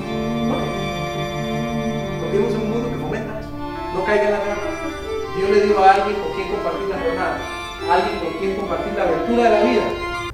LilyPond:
<<
  \new Staff \with { instrumentName = "Violin" } { \time 4/4 \key d \minor \tempo 4 = 70 d'''2.~ d'''8 r8 | a''4 d'''4 c'''4 bes''8 c'''8 | cis'''8 d'''8 e'''8 cis'''8 d'''8 c'''16 bes''16 a''16 bes''16 c'''16 d'''16 | }
  \new Staff \with { instrumentName = "Violin" } { \time 4/4 \key d \minor f'2.~ f'8 r8 | f'4 g'2. | a'4 e'4 f'2 | }
  \new Staff \with { instrumentName = "Viola" } { \time 4/4 \key d \minor a16 bes16 a16 g16 f16 g16 a16 bes16 a16 g16 a16 bes16 c'8 d'8 | d'16 e'16 f'16 g'16 f'16 e'16 d'16 a'16 g'16 f'16 e'16 f'16 g'16 f'16 e'16 d'16 | cis'16 e'16 f'8 g'16 f'8 cis'16 d'8 e'8 f'4 | }
  \new Staff \with { instrumentName = "Cello" } { \clef bass \time 4/4 \key d \minor d2.~ d8 r8 | r1 | r1 | }
>>